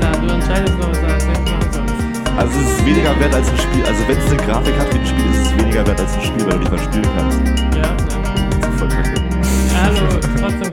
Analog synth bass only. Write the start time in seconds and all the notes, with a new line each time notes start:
Already playing: G1
0.67 C2
1.46 G1
2.26 G1
2.41 C2
2.79 C2
3.59 G1
4.12 G1
4.92 C2
5.71 G1
6.51 G1
7.04 C2
7.83 G1
8.37 G1
9.16 C2
9.96 G1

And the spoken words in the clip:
der Hand. Du entscheidest nur, was er als nächstes machen soll. Ist, Also es ist weniger wert als ein Spiel. Also wenn es eine Grafik hat wie ein Spiel, ist es weniger wert als ein Spiel, weil du nicht mal spielen kannst. ja, ne. Das ist ja voll kacke. Ja, Hallo, trotzdem